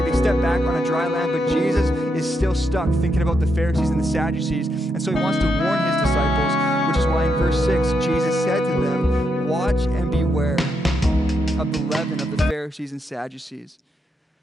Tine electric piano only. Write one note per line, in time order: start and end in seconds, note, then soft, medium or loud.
0.00 0.13 E3 medium
0.00 0.12 B3 medium
0.00 0.13 C#4 medium
0.00 0.13 D#4 medium
0.00 0.14 G#4 medium
0.10 1.30 D#3 medium
0.10 1.31 B3 medium
0.10 1.32 C#4 medium
0.10 1.30 A#4 medium
0.14 1.32 F#4 medium
1.46 2.84 D#3 medium
1.46 2.85 B3 medium
1.46 2.85 C#4 medium
1.46 2.84 A#4 medium
1.51 2.86 D#4 medium
2.83 3.65 C3 medium
2.83 3.63 D3 medium
2.83 3.63 F3 medium
2.83 3.64 A3 medium
2.87 3.65 E4 medium
3.73 4.93 C#3 medium
3.73 4.94 E3 medium
3.73 4.94 G#3 medium
3.73 4.95 B3 medium
3.78 4.96 D#4 loud
5.10 5.90 C#3 medium
5.10 5.91 E3 medium
5.10 5.91 G#3 medium
5.10 5.92 B3 medium
5.14 5.92 C#4 medium
6.01 7.21 C#3 medium
6.01 7.21 E3 medium
6.01 7.22 G#3 medium
6.01 7.22 B3 medium
6.05 7.23 F#4 medium
7.37 8.57 C#3 medium
7.37 8.58 F#3 medium
7.37 8.59 B3 medium
7.37 8.58 A#4 medium
7.41 8.59 D#4 medium
8.73 10.10 C#3 medium
8.73 10.11 F#3 medium
8.73 10.12 B3 medium
8.73 10.12 A#4 medium
8.77 10.13 F#4 medium
10.10 10.92 C3 medium
10.10 10.90 D3 medium
10.10 10.19 E3 medium
10.10 10.91 A3 medium
10.14 10.94 F3 medium
10.14 10.92 E4 medium
11.00 12.21 C#3 medium
11.00 11.10 D#3 medium
11.00 12.22 G#3 medium
11.00 12.22 B3 medium
11.05 12.25 E3 medium
11.05 12.23 D#4 loud
12.37 12.51 C#3 medium
12.37 12.51 E3 medium
12.37 12.51 G#3 medium
12.37 12.51 B3 medium
12.42 12.48 D4 medium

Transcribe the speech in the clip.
They step back on a dry land, but Jesus is still stuck thinking about the Pharisees and the Sadducees. And so he wants to warn his disciples, which is why in verse 6, Jesus said to them, Watch and beware of the leaven of the Pharisees and Sadducees